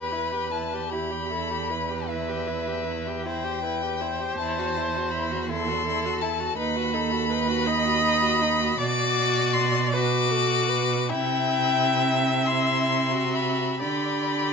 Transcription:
0.00 4.35 E2 medium
0.00 0.14 G4 medium
0.00 0.88 B4 medium
0.00 0.53 B5 medium
0.12 0.33 E4 medium
0.32 0.51 G4 medium
0.52 0.75 E4 medium
0.52 0.92 A5 medium
0.73 0.94 G4 soft
0.91 1.13 E4 medium
0.91 1.32 G4 medium
0.91 2.10 B5 medium
1.11 1.31 G4 soft
1.31 1.52 E4 medium
1.31 1.72 A4 medium
1.51 1.72 G4 medium
1.71 1.91 E4 medium
1.71 3.26 B4 medium
1.89 2.09 G4 medium
2.09 2.30 E4 medium
2.09 3.25 E5 medium
2.29 2.49 G4 medium
2.47 2.69 E4 medium
2.68 2.86 G4 medium
2.87 3.09 E4 medium
3.08 3.27 G4 medium
3.25 3.46 E4 medium
3.25 3.65 C5 medium
3.25 4.36 G5 loud
3.44 3.63 G4 medium
3.63 3.84 E4 medium
3.63 4.02 B4 medium
3.82 4.03 G4 medium
4.01 4.22 E4 medium
4.01 5.50 C5 medium
4.21 4.39 G4 medium
4.38 6.54 E2 medium
4.38 4.61 E4 medium
4.38 5.13 A5 loud
4.59 4.79 F#4 medium
4.78 4.98 E4 medium
4.97 5.14 F#4 medium
5.11 5.33 E4 medium
5.11 5.48 B5 medium
5.31 5.51 F#4 medium
5.49 5.70 E4 medium
5.49 6.57 A4 medium
5.49 6.23 C6 loud
5.69 5.86 F#4 medium
5.87 6.07 E4 medium
6.06 6.24 F#4 medium
6.21 6.42 E4 medium
6.21 6.57 A5 loud
6.41 6.57 F#4 medium
6.57 8.75 D#2 medium
6.57 6.78 D#4 medium
6.57 6.96 B4 medium
6.57 8.79 B5 loud
6.76 6.95 F#4 medium
6.94 7.13 D#4 medium
6.94 7.32 A4 medium
7.12 7.29 F#4 medium
7.30 7.50 D#4 medium
7.30 7.68 B4 medium
7.49 7.69 F#4 medium
7.67 7.87 D#4 medium
7.67 8.79 D#5 loud
7.85 8.03 F#4 medium
8.04 8.23 D#4 medium
8.22 8.43 F#4 medium
8.42 8.62 D#4 medium
8.61 8.79 F#4 medium
8.78 11.12 B2 medium
8.78 9.90 F#4 medium
8.78 9.95 D5 loud
8.78 9.55 D6 loud
9.54 9.92 C6 loud
9.92 11.11 F#4 medium
9.92 10.33 B4 medium
9.92 11.11 D6 loud
10.31 10.70 A4 medium
10.69 11.11 B4 medium
11.09 13.82 C3 medium
11.09 12.45 E4 medium
11.09 13.81 E5 loud
11.09 12.47 G5 loud
12.46 13.14 E4 medium
12.46 13.36 C6 loud
13.13 13.80 F#4 medium
13.35 13.79 B5 medium
13.80 14.52 D3 medium
13.80 14.52 G4 medium
13.80 14.52 D5 medium
13.80 14.52 B5 loud

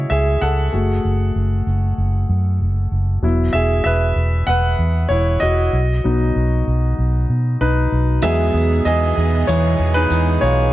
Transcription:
0.00 0.74 G#3 soft
0.00 0.75 C#4 soft
0.00 0.75 E4 medium
0.00 0.74 F#4 medium
0.00 0.75 C#5 medium
0.00 0.75 D#5 medium
0.10 0.36 C#2 medium
0.10 0.40 G#4 medium
0.10 0.42 E5 medium
0.41 0.68 C#2 medium
0.41 1.01 A4 medium
0.41 1.00 F#5 medium
0.73 0.99 F#1 medium
0.73 1.63 A3 soft
0.73 1.63 F#4 soft
0.73 1.63 G#4 soft
1.05 1.30 F#1 medium
1.36 1.61 F#1 medium
1.67 1.93 F#1 medium
1.98 2.24 F#1 medium
2.29 2.62 F#2 medium
2.60 2.86 F#1 medium
2.92 3.18 F#1 medium
3.23 3.49 E1 medium
3.23 5.69 F#3 soft
3.23 5.70 B3 soft
3.23 5.10 E4 medium
3.53 3.80 E1 medium
3.53 3.84 G#4 medium
3.53 3.82 E5 medium
3.84 4.11 E1 medium
3.84 4.45 B4 medium
3.84 4.44 E5 medium
4.16 4.42 E1 medium
4.47 4.74 E1 medium
4.47 5.07 B4 medium
4.47 5.12 F#5 medium
4.79 5.05 E2 medium
5.09 5.36 E1 medium
5.09 5.18 E4 medium
5.09 5.16 C#5 medium
5.40 5.68 E1 medium
5.40 7.89 F#4 medium
5.40 7.87 D#5 medium
5.73 5.99 B1 medium
6.04 6.31 B1 medium
6.04 8.19 F#3 soft
6.04 8.20 B3 soft
6.04 7.60 D#4 medium
6.36 6.62 B1 medium
6.67 6.93 B1 medium
6.99 7.24 B1 medium
7.30 7.55 B2 medium
7.61 7.87 B1 medium
7.61 8.20 D#4 medium
7.61 8.26 B4 medium
7.92 8.18 B1 medium
8.22 8.49 E2 medium
8.22 10.71 B2 medium
8.22 8.54 E3 medium
8.22 10.69 F#3 soft
8.22 10.70 G#3 soft
8.22 10.73 G#3 medium
8.22 8.55 B3 medium
8.22 10.71 B3 medium
8.22 10.70 B3 medium
8.22 8.55 D#4 medium
8.22 10.71 G#4 medium
8.22 8.82 G#4 medium
8.22 8.53 G#4 medium
8.22 8.88 E5 medium
8.54 8.80 E2 medium
8.54 8.85 B3 soft
8.54 8.86 D#4 soft
8.54 8.86 G#4 medium
8.85 9.11 E2 medium
8.85 9.17 E3 medium
8.85 9.18 B3 medium
8.85 9.17 D#4 medium
8.85 9.45 G#4 medium
8.85 9.15 G#4 medium
8.85 9.50 D#5 medium
9.16 9.43 E2 medium
9.16 9.48 B3 soft
9.16 9.49 D#4 medium
9.16 9.48 G#4 medium
9.47 9.74 E2 medium
9.47 9.80 E3 medium
9.47 9.93 E3 medium
9.47 9.80 B3 medium
9.47 9.80 D#4 medium
9.47 9.78 G#4 medium
9.47 9.96 C#5 medium
9.79 10.05 E2 medium
9.79 10.10 B3 soft
9.79 10.11 D#4 soft
9.79 10.11 G#4 soft
9.94 10.40 D#4 medium
9.94 10.43 B4 loud
10.10 10.36 E2 medium
10.10 10.42 E3 medium
10.10 10.42 B3 medium
10.10 10.41 D#4 medium
10.10 10.40 G#4 medium
10.41 10.73 B1 medium
10.41 10.73 B3 soft
10.41 10.73 D#4 medium
10.41 10.73 F4 medium
10.41 10.73 G#4 medium
10.41 10.73 C#5 medium

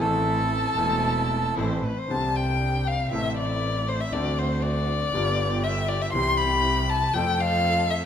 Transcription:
0.00 0.74 A1 medium
0.00 0.74 A2 medium
0.00 0.73 E3 medium
0.00 0.74 A3 medium
0.00 0.74 C4 medium
0.00 0.75 E4 medium
0.00 1.55 A4 medium
0.00 0.75 A4 medium
0.00 1.55 A5 medium
0.76 1.53 E1 medium
0.76 1.54 E1 medium
0.76 1.54 E2 medium
0.76 1.53 E3 medium
0.76 1.53 A3 medium
0.76 1.54 A3 medium
0.76 1.54 C4 medium
0.76 1.54 E4 medium
0.80 1.55 A4 medium
1.57 1.80 A1 medium
1.57 1.80 A2 medium
1.57 1.80 E3 medium
1.57 1.80 A3 medium
1.57 1.80 C4 medium
1.57 1.80 E4 medium
1.57 1.80 A4 medium
1.57 1.86 C5 medium
1.85 2.00 B4 medium
1.99 2.12 C5 medium
2.08 3.08 C2 medium
2.08 3.07 C3 medium
2.08 3.06 D3 medium
2.08 3.07 G3 medium
2.08 3.07 C4 medium
2.08 3.08 C4 soft
2.08 3.08 D4 medium
2.08 3.08 G4 medium
2.08 2.38 A5 medium
2.36 2.89 G5 medium
2.87 3.11 F5 medium
3.11 4.09 A1 medium
3.11 4.09 A2 medium
3.11 4.08 E3 medium
3.11 4.09 A3 medium
3.11 4.09 C4 medium
3.11 4.09 E4 medium
3.11 4.10 A4 medium
3.11 3.36 E5 medium
3.38 3.90 D5 loud
3.89 4.02 C5 medium
4.00 4.14 E5 medium
4.13 5.10 D2 medium
4.13 5.10 D3 medium
4.13 5.09 A3 medium
4.13 5.10 C4 medium
4.13 5.10 D4 medium
4.13 5.10 F#4 medium
4.13 5.11 F#4 medium
4.13 4.40 D5 medium
4.39 4.64 C5 medium
4.63 5.65 D5 loud
5.13 6.10 G1 medium
5.13 6.10 G2 medium
5.13 6.09 D3 medium
5.13 6.10 G3 medium
5.13 6.10 B3 medium
5.13 6.10 F4 medium
5.13 6.11 F4 medium
5.13 6.10 G4 medium
5.64 5.90 E5 loud
5.89 6.03 D5 medium
6.02 6.12 E5 medium
6.13 7.11 C2 medium
6.13 7.11 C3 medium
6.13 7.10 E3 medium
6.13 7.10 G3 medium
6.13 7.11 C4 medium
6.13 7.11 E4 medium
6.13 7.11 G4 medium
6.13 7.12 G4 medium
6.13 6.39 C6 loud
6.37 6.91 B5 loud
6.89 7.15 A5 loud
7.14 8.06 F2 medium
7.14 8.06 F3 medium
7.14 8.06 A3 medium
7.14 8.06 C4 medium
7.14 8.06 F4 medium
7.14 8.06 A4 medium
7.14 7.42 G5 loud
7.40 7.92 F5 loud
7.90 8.06 E5 medium

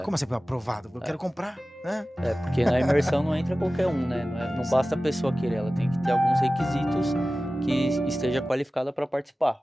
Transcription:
0.00 0.97 F2 soft
0.00 0.98 F3 soft
0.00 1.00 C4 soft
0.00 1.01 A4 soft
0.00 1.02 F5 medium
1.57 5.47 C5 medium
2.17 6.07 F2 medium
2.46 5.22 C3 soft
2.74 4.93 F3 soft
3.03 4.67 A3 soft
3.31 3.86 A4 medium
3.60 4.13 F4 soft
3.87 4.40 A4 medium
3.87 4.79 E5 medium
4.14 7.95 F4 medium
4.40 7.68 A4 medium
4.40 6.58 F5 medium
4.68 8.49 A3 soft
4.95 5.48 F3 medium
5.23 5.75 C3 soft
5.49 6.03 F3 soft
5.76 6.29 C3 medium
6.04 7.14 F3 soft
6.04 6.97 G5 medium
6.30 6.61 C3 soft
6.59 8.49 D2 medium
6.59 8.49 F5 medium
6.86 8.49 A2 soft
6.86 7.33 D5 medium
7.15 8.49 F3 soft
7.15 8.07 E5 medium
7.42 8.49 D4 soft
7.69 8.23 A4 soft
7.69 8.49 D5 medium
7.96 8.49 F4 soft
8.24 8.49 A4 soft

